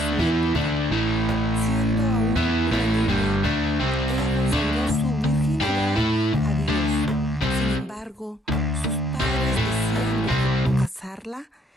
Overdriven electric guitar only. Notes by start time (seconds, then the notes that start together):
Already playing: D3 A3 D4
0.19 E3 B3 E4
0.55 D3 A3 D4
0.92 A2 E3 A3
2.36 E3 B3 E4
2.71 A2 E3 A3
3.08 G2 D3 G3
3.43 D3 A3 D4
3.79 C3 G3 C4
4.52 D3 A3 D4
4.88 D3 A3
5.24 D3 A3
5.60 G3 D4 G4
5.96 A3 E4 A4
6.33 D3 A3
6.68 D3 A3 D4
7.04 D3 A3
7.41 C3 G3 C4
8.48 D3 A3
8.85 D3 A3
9.20 C3 G3 C4
9.56 A2 E3 A3
10.28 C3 G3 C4
10.65 C3 G3